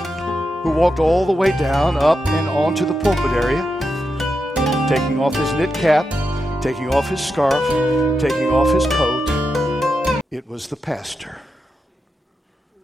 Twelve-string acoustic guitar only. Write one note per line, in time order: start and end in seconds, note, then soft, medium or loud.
1.44 2.25 C4 medium
2.26 3.04 D#4 medium
3.04 4.62 D4 medium
4.56 5.29 C4 medium
5.33 6.13 D4 loud
6.11 7.25 F4 medium
7.70 9.24 D#4 medium
9.28 10.07 F4 loud
10.05 10.21 D4 medium